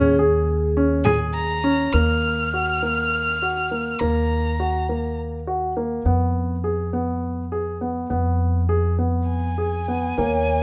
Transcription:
0, 0, Header, 1, 6, 480
1, 0, Start_track
1, 0, Key_signature, -6, "minor"
1, 0, Tempo, 587659
1, 1585, Time_signature, 7, 3, 24, 8
1, 8674, End_track
2, 0, Start_track
2, 0, Title_t, "Violin"
2, 0, Program_c, 0, 40
2, 850, Note_on_c, 0, 80, 79
2, 960, Note_off_c, 0, 80, 0
2, 1092, Note_on_c, 0, 82, 91
2, 1576, Note_on_c, 0, 89, 75
2, 1588, Note_off_c, 0, 82, 0
2, 3261, Note_on_c, 0, 82, 66
2, 3273, Note_off_c, 0, 89, 0
2, 4224, Note_off_c, 0, 82, 0
2, 7576, Note_on_c, 0, 80, 69
2, 8674, Note_off_c, 0, 80, 0
2, 8674, End_track
3, 0, Start_track
3, 0, Title_t, "Vibraphone"
3, 0, Program_c, 1, 11
3, 0, Note_on_c, 1, 68, 82
3, 1309, Note_off_c, 1, 68, 0
3, 8311, Note_on_c, 1, 73, 69
3, 8674, Note_off_c, 1, 73, 0
3, 8674, End_track
4, 0, Start_track
4, 0, Title_t, "Grand piano"
4, 0, Program_c, 2, 0
4, 0, Note_on_c, 2, 61, 95
4, 116, Note_off_c, 2, 61, 0
4, 155, Note_on_c, 2, 68, 70
4, 553, Note_off_c, 2, 68, 0
4, 628, Note_on_c, 2, 61, 70
4, 828, Note_off_c, 2, 61, 0
4, 858, Note_on_c, 2, 68, 79
4, 1266, Note_off_c, 2, 68, 0
4, 1338, Note_on_c, 2, 61, 69
4, 1544, Note_off_c, 2, 61, 0
4, 1582, Note_on_c, 2, 58, 59
4, 1993, Note_off_c, 2, 58, 0
4, 2072, Note_on_c, 2, 66, 54
4, 2274, Note_off_c, 2, 66, 0
4, 2308, Note_on_c, 2, 58, 52
4, 2716, Note_off_c, 2, 58, 0
4, 2797, Note_on_c, 2, 66, 54
4, 2999, Note_off_c, 2, 66, 0
4, 3033, Note_on_c, 2, 58, 48
4, 3236, Note_off_c, 2, 58, 0
4, 3274, Note_on_c, 2, 58, 63
4, 3680, Note_off_c, 2, 58, 0
4, 3755, Note_on_c, 2, 66, 56
4, 3956, Note_off_c, 2, 66, 0
4, 3995, Note_on_c, 2, 58, 56
4, 4395, Note_off_c, 2, 58, 0
4, 4471, Note_on_c, 2, 66, 58
4, 4670, Note_off_c, 2, 66, 0
4, 4710, Note_on_c, 2, 58, 55
4, 4909, Note_off_c, 2, 58, 0
4, 4947, Note_on_c, 2, 59, 64
4, 5350, Note_off_c, 2, 59, 0
4, 5423, Note_on_c, 2, 68, 59
4, 5624, Note_off_c, 2, 68, 0
4, 5661, Note_on_c, 2, 59, 60
4, 6065, Note_off_c, 2, 59, 0
4, 6142, Note_on_c, 2, 68, 58
4, 6343, Note_off_c, 2, 68, 0
4, 6380, Note_on_c, 2, 59, 55
4, 6582, Note_off_c, 2, 59, 0
4, 6616, Note_on_c, 2, 59, 65
4, 7022, Note_off_c, 2, 59, 0
4, 7097, Note_on_c, 2, 68, 62
4, 7301, Note_off_c, 2, 68, 0
4, 7339, Note_on_c, 2, 59, 55
4, 7748, Note_off_c, 2, 59, 0
4, 7824, Note_on_c, 2, 68, 56
4, 8030, Note_off_c, 2, 68, 0
4, 8072, Note_on_c, 2, 59, 54
4, 8277, Note_off_c, 2, 59, 0
4, 8315, Note_on_c, 2, 58, 66
4, 8674, Note_off_c, 2, 58, 0
4, 8674, End_track
5, 0, Start_track
5, 0, Title_t, "Upright bass"
5, 0, Program_c, 3, 32
5, 0, Note_on_c, 3, 39, 75
5, 1550, Note_off_c, 3, 39, 0
5, 1580, Note_on_c, 3, 39, 48
5, 3239, Note_off_c, 3, 39, 0
5, 3273, Note_on_c, 3, 39, 52
5, 4910, Note_off_c, 3, 39, 0
5, 4942, Note_on_c, 3, 41, 51
5, 6585, Note_off_c, 3, 41, 0
5, 6621, Note_on_c, 3, 41, 57
5, 8281, Note_off_c, 3, 41, 0
5, 8315, Note_on_c, 3, 39, 57
5, 8674, Note_off_c, 3, 39, 0
5, 8674, End_track
6, 0, Start_track
6, 0, Title_t, "Frame drum"
6, 391, Note_on_c, 9, 64, 18
6, 472, Note_off_c, 9, 64, 0
6, 861, Note_on_c, 9, 64, 57
6, 943, Note_off_c, 9, 64, 0
6, 8674, End_track
0, 0, End_of_file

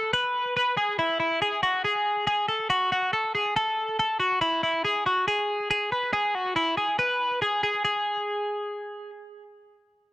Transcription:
0, 0, Header, 1, 2, 480
1, 0, Start_track
1, 0, Key_signature, 4, "major"
1, 0, Tempo, 429492
1, 1100, Time_signature, 4, 2, 24, 8
1, 11318, End_track
2, 0, Start_track
2, 0, Title_t, "Clean electric guitar"
2, 0, Program_c, 0, 27
2, 0, Note_on_c, 0, 69, 74
2, 146, Note_off_c, 0, 69, 0
2, 150, Note_on_c, 0, 71, 106
2, 596, Note_off_c, 0, 71, 0
2, 633, Note_on_c, 0, 71, 82
2, 859, Note_off_c, 0, 71, 0
2, 863, Note_on_c, 0, 68, 72
2, 1101, Note_off_c, 0, 68, 0
2, 1105, Note_on_c, 0, 64, 85
2, 1325, Note_off_c, 0, 64, 0
2, 1339, Note_on_c, 0, 64, 71
2, 1578, Note_off_c, 0, 64, 0
2, 1586, Note_on_c, 0, 68, 71
2, 1817, Note_off_c, 0, 68, 0
2, 1821, Note_on_c, 0, 66, 74
2, 2058, Note_off_c, 0, 66, 0
2, 2063, Note_on_c, 0, 68, 80
2, 2510, Note_off_c, 0, 68, 0
2, 2539, Note_on_c, 0, 68, 76
2, 2773, Note_off_c, 0, 68, 0
2, 2777, Note_on_c, 0, 69, 68
2, 3012, Note_off_c, 0, 69, 0
2, 3016, Note_on_c, 0, 66, 89
2, 3251, Note_off_c, 0, 66, 0
2, 3264, Note_on_c, 0, 66, 69
2, 3495, Note_off_c, 0, 66, 0
2, 3500, Note_on_c, 0, 69, 69
2, 3737, Note_off_c, 0, 69, 0
2, 3742, Note_on_c, 0, 68, 59
2, 3978, Note_off_c, 0, 68, 0
2, 3983, Note_on_c, 0, 69, 85
2, 4430, Note_off_c, 0, 69, 0
2, 4463, Note_on_c, 0, 69, 76
2, 4685, Note_off_c, 0, 69, 0
2, 4690, Note_on_c, 0, 66, 69
2, 4928, Note_off_c, 0, 66, 0
2, 4933, Note_on_c, 0, 64, 85
2, 5163, Note_off_c, 0, 64, 0
2, 5177, Note_on_c, 0, 64, 65
2, 5412, Note_off_c, 0, 64, 0
2, 5416, Note_on_c, 0, 68, 74
2, 5654, Note_off_c, 0, 68, 0
2, 5658, Note_on_c, 0, 66, 69
2, 5893, Note_off_c, 0, 66, 0
2, 5898, Note_on_c, 0, 68, 74
2, 6348, Note_off_c, 0, 68, 0
2, 6377, Note_on_c, 0, 68, 74
2, 6614, Note_off_c, 0, 68, 0
2, 6619, Note_on_c, 0, 71, 64
2, 6848, Note_off_c, 0, 71, 0
2, 6852, Note_on_c, 0, 68, 85
2, 7096, Note_off_c, 0, 68, 0
2, 7096, Note_on_c, 0, 66, 61
2, 7327, Note_off_c, 0, 66, 0
2, 7332, Note_on_c, 0, 64, 65
2, 7566, Note_off_c, 0, 64, 0
2, 7571, Note_on_c, 0, 68, 59
2, 7806, Note_off_c, 0, 68, 0
2, 7811, Note_on_c, 0, 71, 76
2, 8265, Note_off_c, 0, 71, 0
2, 8292, Note_on_c, 0, 68, 66
2, 8518, Note_off_c, 0, 68, 0
2, 8531, Note_on_c, 0, 68, 60
2, 8755, Note_off_c, 0, 68, 0
2, 8769, Note_on_c, 0, 68, 67
2, 10172, Note_off_c, 0, 68, 0
2, 11318, End_track
0, 0, End_of_file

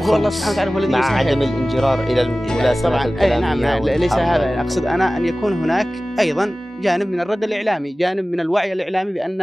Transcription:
0, 0, Header, 1, 4, 480
1, 0, Start_track
1, 0, Tempo, 683371
1, 763, Time_signature, 4, 2, 24, 8
1, 1248, Tempo, 712589
1, 2208, Tempo, 745342
1, 6192, End_track
2, 0, Start_track
2, 0, Title_t, "Cello"
2, 0, Program_c, 0, 42
2, 44, Note_on_c, 0, 64, 65
2, 285, Note_on_c, 0, 61, 70
2, 296, Note_off_c, 0, 64, 0
2, 526, Note_on_c, 0, 62, 62
2, 536, Note_off_c, 0, 61, 0
2, 764, Note_off_c, 0, 62, 0
2, 768, Note_on_c, 0, 64, 70
2, 2184, Note_off_c, 0, 64, 0
2, 2687, Note_on_c, 0, 59, 71
2, 5025, Note_off_c, 0, 59, 0
2, 6192, End_track
3, 0, Start_track
3, 0, Title_t, "Steel-string acoustic guitar"
3, 0, Program_c, 1, 25
3, 0, Note_on_c, 1, 52, 63
3, 0, Note_on_c, 1, 59, 67
3, 0, Note_on_c, 1, 64, 61
3, 0, Note_on_c, 1, 68, 72
3, 272, Note_off_c, 1, 52, 0
3, 277, Note_off_c, 1, 59, 0
3, 281, Note_on_c, 1, 52, 49
3, 283, Note_off_c, 1, 64, 0
3, 285, Note_off_c, 1, 68, 0
3, 286, Note_on_c, 1, 59, 49
3, 293, Note_on_c, 1, 64, 54
3, 299, Note_on_c, 1, 68, 53
3, 757, Note_off_c, 1, 52, 0
3, 761, Note_on_c, 1, 45, 47
3, 763, Note_off_c, 1, 59, 0
3, 765, Note_off_c, 1, 64, 0
3, 766, Note_on_c, 1, 52, 58
3, 768, Note_on_c, 1, 57, 51
3, 770, Note_off_c, 1, 68, 0
3, 770, Note_on_c, 1, 61, 60
3, 773, Note_on_c, 1, 64, 56
3, 775, Note_on_c, 1, 69, 63
3, 991, Note_off_c, 1, 69, 0
3, 1000, Note_off_c, 1, 64, 0
3, 1000, Note_on_c, 1, 69, 34
3, 1004, Note_off_c, 1, 45, 0
3, 1005, Note_off_c, 1, 61, 0
3, 1006, Note_off_c, 1, 52, 0
3, 1007, Note_off_c, 1, 57, 0
3, 1009, Note_on_c, 1, 64, 31
3, 1014, Note_on_c, 1, 61, 31
3, 1020, Note_on_c, 1, 57, 29
3, 1233, Note_off_c, 1, 57, 0
3, 1241, Note_on_c, 1, 57, 39
3, 1244, Note_off_c, 1, 61, 0
3, 1246, Note_off_c, 1, 69, 0
3, 1251, Note_off_c, 1, 64, 0
3, 1252, Note_on_c, 1, 61, 41
3, 1258, Note_on_c, 1, 64, 50
3, 1262, Note_on_c, 1, 69, 43
3, 1718, Note_off_c, 1, 57, 0
3, 1720, Note_on_c, 1, 45, 60
3, 1721, Note_off_c, 1, 61, 0
3, 1723, Note_on_c, 1, 52, 60
3, 1724, Note_off_c, 1, 64, 0
3, 1724, Note_off_c, 1, 69, 0
3, 1726, Note_on_c, 1, 57, 63
3, 1729, Note_on_c, 1, 61, 69
3, 1732, Note_on_c, 1, 64, 63
3, 1732, Note_on_c, 1, 69, 79
3, 2199, Note_off_c, 1, 57, 0
3, 2205, Note_off_c, 1, 61, 0
3, 2206, Note_off_c, 1, 45, 0
3, 2207, Note_on_c, 1, 57, 51
3, 2208, Note_off_c, 1, 52, 0
3, 2212, Note_off_c, 1, 64, 0
3, 2212, Note_off_c, 1, 69, 0
3, 2213, Note_on_c, 1, 61, 49
3, 2220, Note_on_c, 1, 64, 48
3, 2224, Note_on_c, 1, 69, 56
3, 2667, Note_on_c, 1, 47, 53
3, 2682, Note_off_c, 1, 57, 0
3, 2685, Note_off_c, 1, 61, 0
3, 2687, Note_on_c, 1, 54, 53
3, 2688, Note_off_c, 1, 64, 0
3, 2690, Note_off_c, 1, 69, 0
3, 2705, Note_on_c, 1, 59, 62
3, 2719, Note_on_c, 1, 62, 55
3, 2732, Note_on_c, 1, 66, 54
3, 5032, Note_off_c, 1, 47, 0
3, 5051, Note_off_c, 1, 54, 0
3, 5069, Note_off_c, 1, 59, 0
3, 5083, Note_off_c, 1, 62, 0
3, 5096, Note_off_c, 1, 66, 0
3, 6192, End_track
4, 0, Start_track
4, 0, Title_t, "Fingered electric bass"
4, 0, Program_c, 2, 33
4, 0, Note_on_c, 2, 28, 61
4, 731, Note_off_c, 2, 28, 0
4, 762, Note_on_c, 2, 33, 75
4, 1224, Note_off_c, 2, 33, 0
4, 1245, Note_on_c, 2, 33, 72
4, 1698, Note_off_c, 2, 33, 0
4, 1723, Note_on_c, 2, 33, 67
4, 2184, Note_off_c, 2, 33, 0
4, 2208, Note_on_c, 2, 37, 63
4, 2420, Note_off_c, 2, 37, 0
4, 2446, Note_on_c, 2, 35, 55
4, 2659, Note_off_c, 2, 35, 0
4, 2684, Note_on_c, 2, 35, 60
4, 5023, Note_off_c, 2, 35, 0
4, 6192, End_track
0, 0, End_of_file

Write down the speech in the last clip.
هو الله. سبحانه وتعالى هو الذي مع يسهل عدم الانجرار إلى الملاسمات طبعا. الكلامية أي نعم نعم ليس هذا أقصد. أنا أن يكون هناك أيضا جانب من الرد الإعلامي، جانب من الوعي الإعلامي بأن